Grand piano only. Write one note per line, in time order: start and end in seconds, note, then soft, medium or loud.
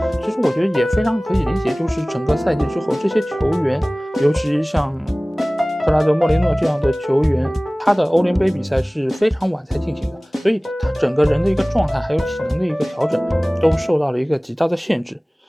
0.00 0.26 F3 medium
0.00 0.26 C4 soft
0.00 0.26 E4 medium
0.00 0.23 C5 medium
0.23 0.42 A4 medium
0.44 0.75 C5 medium
0.75 1.28 B4 loud
1.26 1.47 A4 medium
1.46 1.68 G4 medium
1.67 1.86 F4 medium
1.87 2.09 E4 medium
2.08 2.29 G4 medium
2.28 3.17 F3 medium
2.28 3.18 A3 medium
2.28 3.18 B3 medium
2.28 3.18 E4 medium
2.28 2.61 F4 medium
2.59 2.88 G4 medium
2.90 3.12 A4 medium
3.11 3.32 B4 medium
3.31 3.53 G4 medium
3.52 3.84 A4 medium
3.83 4.12 G4 medium
4.14 4.33 B4 medium
4.34 4.54 C5 medium
4.55 4.84 D5 medium
5.06 5.96 F3 medium
5.06 5.96 G#3 soft
5.06 5.96 D4 medium
5.38 5.57 E5 loud
5.59 5.78 F5 loud
5.80 5.99 E5 loud
6.01 6.22 D5 loud
6.21 6.40 F5 loud
6.42 6.63 E5 loud
6.63 6.84 D5 medium
6.83 7.04 B4 medium
7.04 7.42 A4 medium
7.45 7.66 G4 medium
7.66 9.16 A4 medium
8.15 8.60 G3 medium
8.15 8.60 B3 medium
8.15 8.61 C4 medium
8.15 8.61 D4 medium
9.70 10.15 F3 medium
9.70 10.15 C4 medium
9.70 10.16 E4 medium
10.65 10.85 B4 medium
10.85 10.96 C5 medium
10.96 11.27 D5 medium
11.27 11.58 C5 medium
11.57 11.89 D5 medium
11.89 12.20 E5 medium
12.20 12.40 B4 medium
12.40 12.71 C5 medium
12.70 13.01 D5 medium
13.01 13.29 E5 medium
13.11 13.90 F3 medium
13.11 13.90 A3 medium
13.11 13.90 B3 medium
13.11 13.90 E4 medium
13.32 13.43 C5 medium
13.43 13.61 D5 medium
13.63 13.90 E5 medium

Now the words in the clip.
其实我觉得也非常可以理解，就是整个赛季之后，这些球员，尤其像赫拉德·莫雷诺这样的球员。他的欧联杯比赛是非常晚才进行的，所以他整个人的一个状态还有体能的一个调整都受到了一个极大的限制。